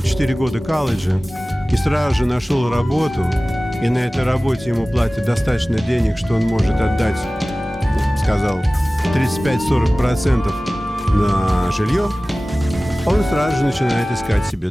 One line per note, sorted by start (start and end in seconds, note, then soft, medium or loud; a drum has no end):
0.04 0.61 E1 medium
0.04 2.46 G3 medium
0.04 2.47 B3 medium
0.04 2.48 D4 medium
0.04 kick loud
0.04 closed hi-hat medium
0.04 muted conga soft
0.09 2.49 F#3 medium
0.28 closed hi-hat soft
0.47 closed hi-hat medium
0.47 muted conga soft
0.69 closed hi-hat medium
0.87 1.24 F#1 medium
0.87 snare loud
0.87 closed hi-hat medium
0.87 high conga medium
1.10 closed hi-hat soft
1.28 1.67 F#5 medium
1.28 closed hi-hat medium
1.50 1.67 G1 medium
1.50 closed hi-hat medium
1.69 2.05 F#1 medium
1.69 2.09 G5 loud
1.69 kick medium
1.69 closed hi-hat medium
1.69 muted conga soft
1.69 low conga medium
2.10 2.30 E1 medium
2.10 2.21 A5 medium
2.10 kick medium
2.10 closed hi-hat medium
2.10 muted conga soft
2.31 closed hi-hat medium
2.49 3.29 G3 soft
2.49 3.31 B3 soft
2.49 3.33 D4 soft
2.49 3.33 F#4 medium
2.49 muted fingered electric bass stroke soft
2.49 snare medium
2.49 closed hi-hat medium
2.49 high conga medium
2.54 2.91 B5 medium
2.73 2.90 F#1 medium
2.73 closed hi-hat soft
2.91 3.18 G5 medium
2.91 open hi-hat medium
2.91 high conga medium
3.13 3.31 E1 medium
3.13 4.19 F#5 loud
3.13 closed hi-hat soft
3.31 3.88 A1 medium
3.31 6.54 G3 medium
3.31 6.55 B3 medium
3.31 6.56 C#4 medium
3.31 kick loud
3.31 closed hi-hat medium
3.36 6.57 E4 medium
3.54 closed hi-hat soft
3.73 closed hi-hat medium
3.73 muted conga soft
3.95 snare soft
3.95 closed hi-hat soft
4.13 4.51 G1 medium
4.13 snare loud
4.13 closed hi-hat medium
4.13 high conga medium
4.18 4.59 E5 medium
4.36 closed hi-hat soft
4.55 5.79 C#5 medium
4.55 closed hi-hat medium
4.55 low conga medium
4.76 4.94 A1 medium
4.76 closed hi-hat medium
4.96 kick medium
4.96 closed hi-hat medium
4.96 muted conga soft
4.96 low conga medium
5.18 5.35 A2 medium
5.18 closed hi-hat soft
5.37 5.57 D2 medium
5.37 kick medium
5.37 closed hi-hat medium
5.37 muted conga soft
5.37 low conga medium
5.59 5.95 E2 medium
5.59 closed hi-hat medium
5.78 6.17 E5 medium
5.78 snare loud
5.78 closed hi-hat medium
5.78 high conga medium
6.00 6.17 E2 medium
6.00 kick medium
6.00 closed hi-hat soft
6.00 high conga soft
6.19 6.55 A1 medium
6.19 6.58 E5 medium
6.19 open hi-hat medium
6.19 high conga medium
6.41 closed hi-hat medium
6.56 7.15 D2 loud
6.56 8.59 D3 medium
6.56 8.98 F#3 medium
6.56 8.59 F#3 medium
6.56 8.99 A3 medium
6.56 9.00 C#4 medium
6.56 8.59 C#4 medium
6.56 8.59 D4 medium
6.56 9.40 B4 medium
6.56 kick loud
6.56 closed hi-hat medium
6.56 muted conga soft
6.56 muted triangle soft
6.61 9.01 E4 medium
6.61 7.25 F#5 loud
6.82 muted triangle medium
7.00 closed hi-hat medium
7.00 muted conga soft
7.00 triangle medium
7.21 7.86 G5 loud
7.21 muted fingered electric bass stroke soft
7.21 snare soft
7.21 closed hi-hat medium
7.21 muted triangle soft
7.40 snare loud
7.40 closed hi-hat loud
7.40 high conga medium
7.40 muted triangle soft
7.63 muted triangle soft
7.81 8.18 C#2 medium
7.81 8.26 A5 medium
7.81 kick medium
7.81 closed hi-hat medium
7.81 triangle medium
8.04 closed hi-hat medium
8.04 muted triangle soft
8.23 8.67 F#5 loud
8.23 kick medium
8.23 closed hi-hat loud
8.23 muted conga medium
8.23 low conga medium
8.23 muted triangle medium
8.45 muted fingered electric bass stroke soft
8.45 muted triangle soft
8.63 9.00 D2 medium
8.63 9.46 A5 medium
8.63 kick loud
8.63 closed hi-hat medium
8.63 muted conga medium
8.63 triangle medium
8.85 closed hi-hat medium
8.85 muted triangle soft
9.03 9.40 F2 loud
9.03 9.44 D#3 medium
9.03 9.85 G3 medium
9.03 9.44 G3 medium
9.03 9.82 A3 medium
9.03 9.44 D4 medium
9.03 9.86 D4 medium
9.03 9.86 D#4 medium
9.03 9.44 G4 medium
9.03 snare loud
9.03 closed hi-hat medium
9.03 high conga medium
9.03 muted triangle soft
9.25 high conga soft
9.25 muted triangle soft
9.43 9.97 A#5 loud
9.43 closed hi-hat medium
9.43 high conga medium
9.43 triangle medium
9.66 9.84 D2 medium
9.66 closed hi-hat medium
9.66 muted triangle soft
9.84 10.41 A#1 loud
9.84 12.66 D3 medium
9.84 12.66 F3 medium
9.84 12.24 A3 medium
9.84 12.66 A#3 medium
9.84 12.25 C4 medium
9.84 9.93 C#4 soft
9.84 12.66 F4 medium
9.84 kick loud
9.84 closed hi-hat medium
9.84 muted conga soft
9.84 muted triangle soft
9.89 12.27 F4 medium
9.93 12.29 D4 medium
10.06 muted triangle medium
10.25 12.26 D6 loud
10.25 kick medium
10.25 closed hi-hat medium
10.25 muted conga medium
10.25 triangle medium
10.47 muted fingered electric bass stroke medium
10.47 snare soft
10.47 closed hi-hat medium
10.47 muted triangle soft
10.66 snare loud
10.66 closed hi-hat loud
10.66 high conga medium
10.66 muted triangle medium
10.87 muted triangle soft
11.06 11.43 A1 medium
11.06 kick loud
11.06 closed hi-hat medium
11.06 low conga medium
11.06 triangle medium
11.28 closed hi-hat medium
11.28 muted triangle soft
11.47 13.47 A5 medium
11.47 kick medium
11.47 closed hi-hat medium
11.47 muted conga medium
11.47 low conga medium
11.47 muted triangle medium
11.70 muted fingered electric bass stroke medium
11.70 muted triangle soft
11.88 12.25 A#1 medium
11.88 closed hi-hat medium
11.88 muted conga medium
11.88 low conga medium
11.88 triangle medium
12.11 closed hi-hat medium
12.11 muted triangle soft
12.28 13.10 A3 soft
12.28 13.10 C4 soft
12.28 13.11 D4 soft
12.28 13.11 F4 medium
12.28 12.68 E5 medium
12.28 snare loud
12.28 closed hi-hat medium
12.28 high conga medium
12.28 muted triangle soft
12.51 12.68 D2 medium
12.51 high conga medium
12.51 muted triangle medium
12.69 13.10 E1 loud
12.69 13.13 E5 loud
12.69 closed hi-hat medium
12.69 high conga medium
12.69 triangle medium
12.92 closed hi-hat soft
12.92 muted triangle soft
13.08 13.65 A1 loud
13.08 14.50 E3 medium
13.08 14.50 G3 medium
13.08 14.50 A3 medium
13.08 14.50 B3 medium
13.08 14.50 C#4 medium
13.08 14.50 A4 medium
13.08 13.74 F#5 loud
13.08 14.50 B5 medium
13.08 kick loud
13.08 closed hi-hat loud
13.08 muted triangle soft
13.12 14.50 C#4 medium
13.12 14.50 E4 medium
13.33 muted triangle medium
13.50 closed hi-hat medium
13.50 muted conga medium
13.50 triangle medium
13.72 14.36 G5 loud
13.72 muted fingered electric bass stroke medium
13.72 snare soft
13.72 closed hi-hat medium
13.72 muted triangle soft
13.89 14.50 A5 medium
13.89 snare loud
13.89 closed hi-hat loud
13.89 high conga medium
13.94 muted triangle medium
14.15 muted triangle soft
14.31 14.50 G1 loud
14.31 14.50 A5 medium
14.31 kick loud
14.31 closed hi-hat medium
14.31 triangle medium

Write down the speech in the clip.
4 года колледжа и сразу же нашел работу, и на этой работе ему платят достаточно денег, что он может отдать, сказал, 35-40% на жилье, он сразу же начинает искать себе